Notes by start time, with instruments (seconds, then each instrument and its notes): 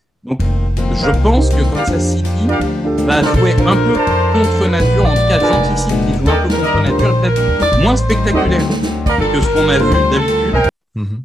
0.39 upright bass F1, steel-string acoustic guitar F2 D#3 A#3 C4, ride
0.77 steel-string acoustic guitar F2 D#3 A#3 C4, hi-hat pedal, ride
1.01 upright bass F#1, trumpet section A#4 C5 D#5 F5, ride
1.13 upright bass C2, steel-string acoustic guitar F2 D#3 A#3 C4, ride
1.37 grand piano D#4 G4 A#4 C5
1.50 steel-string acoustic guitar F2 D#3 A#3 C4, hi-hat pedal, ride
1.62 snare
1.75 trumpet section G4 A#4 D5 F5, muted upright bass stroke, snare, ride
1.87 upright bass F2, steel-string acoustic guitar F3 A#3 D4 G4, grand piano D4 F4 G4 C5, ride
2.12 ride
2.24 steel-string acoustic guitar F3 A#3 D4 G4, hi-hat pedal, ride
2.47 grand piano D4 F4 G4 D5, trumpet section G4 A#4 D5 F5, ride
2.60 upright bass D2, steel-string acoustic guitar F3 A#3 D4 G4, ride
2.84 grand piano D4 F4 G4 A4
2.97 steel-string acoustic guitar F3 A#3 D4 G4, hi-hat pedal
3.10 snare
3.20 trumpet section A4 A#4 C5 D5, muted upright bass stroke, snare
3.34 upright bass A#1, steel-string acoustic guitar A#3 D4 A4 C5, saxophone section A4, kick, crash
3.58 grand piano D4 F4 A#4 C5, saxophone section A#4, kick, ride
3.71 steel-string acoustic guitar A#3 D4 A4 C5, hi-hat pedal
3.94 trumpet section A#4 C5 D5 A5, saxophone section C5, muted upright bass stroke, ride
4.07 upright bass F2, steel-string acoustic guitar A#3 D4 A4 C5, saxophone section C5, ride
4.33 saxophone section A4
4.44 steel-string acoustic guitar A#3 D4 A4 C5, hi-hat pedal, ride
4.68 saxophone section B4
4.79 upright bass A#1, steel-string acoustic guitar A#2 G#3 B3 D4, snare, ride
5.03 saxophone section D5, kick
5.15 steel-string acoustic guitar A#2 G#3 B3 D4, hi-hat pedal, ride
5.40 grand piano D4 F4 G#4 B4, trumpet section A#4 B4 D5 G#5, muted upright bass stroke, ride
5.52 upright bass F1, steel-string acoustic guitar A#2 G#3 B3 D4, ride
5.89 steel-string acoustic guitar A#2 G#3 B3 D4, hi-hat pedal, ride
6.13 ride
6.25 upright bass D#2, steel-string acoustic guitar D#3 G3 A#3 D4, saxophone section A4, trumpet section A#4 D5 D#5 G5, ride
6.49 saxophone section A#4, snare, ride
6.62 steel-string acoustic guitar D#3 G3 A#3 D4, trumpet section A#4 D5 D#5 A#5, hi-hat pedal
6.74 upright bass G2
6.86 upright bass D2, grand piano D4 F4 G4 A#4, saxophone section C5, ride
6.99 upright bass A#1, steel-string acoustic guitar D#3 G3 A#3 D4, saxophone section C5, ride
7.24 saxophone section A#4
7.36 steel-string acoustic guitar D#3 G3 A#3 D4, hi-hat pedal, ride
7.48 upright bass D#2
7.60 upright bass E2, saxophone section D5, snare, ride
7.72 upright bass A1, steel-string acoustic guitar A2 G3 C4 D#4, ride
7.88 saxophone section B4
7.98 saxophone section C5
8.10 steel-string acoustic guitar A2 G3 C4 D#4, hi-hat pedal, ride
8.33 upright bass D#2, grand piano C4 D#4 F#4 A4, trumpet section C5 D5 D#5 F#5
8.45 upright bass D2, steel-string acoustic guitar D3 F#3 C4
8.50 steel-string acoustic guitar D#4
8.58 snare
8.70 snare
8.82 steel-string acoustic guitar D3 F#3 C4 D#4, snare, hi-hat pedal
9.06 trumpet section A#4 D5 F5 A#5, kick, crash
9.18 upright bass G1, steel-string acoustic guitar G3 D4 F4 A#4, saxophone section A4
9.42 saxophone section A#4, kick, ride
9.56 steel-string acoustic guitar G3 D4 F4 A#4, hi-hat pedal
9.79 grand piano A#3 D4 F4 A4, saxophone section C5, ride
9.91 upright bass D2, steel-string acoustic guitar G3 D4 F4 A#4, saxophone section C5, ride
10.17 saxophone section A4
10.28 steel-string acoustic guitar G3 D4 F4 A#4, hi-hat pedal, ride
10.52 upright bass B1, trumpet section A#4 C5 D#5 G5, saxophone section A#4
10.64 upright bass C2, steel-string acoustic guitar C3 A#3, ride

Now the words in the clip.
Donc, je pense que Kansas City va jouer un peu contre nature. En tout cas, j'anticipe qu'il joue un peu contre nature et peut-être moins spectaculaire que ce qu'on a vu d'habitude, mhm.